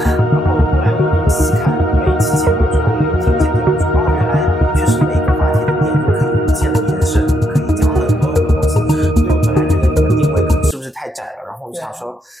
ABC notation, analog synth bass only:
X:1
M:4/4
L:1/16
Q:1/4=112
K:Ebm
V:1 name="Analog synth bass" clef=bass
E,, B,, E, G,, E,, E,, B,, E, G,, E,, E,, B,, E, G,, E,, E,, | B,, E, G,, E,, E,, B,, E, G,, E,, E,, B,, E, G,, E,, E,, B,, | E, G,, E,, E,, B,, E, G,, E,, E,, B,, E, E, E, A,, D, B,, | E,, E,, B,, E, G,, E,, E,, B,, E, G,, E,, E,, B,, E, G,, E,, |
E,, B,, E, G,, E,, E,, B,, E, G,, E,, E,, B,, E, G,, E,, E,, |]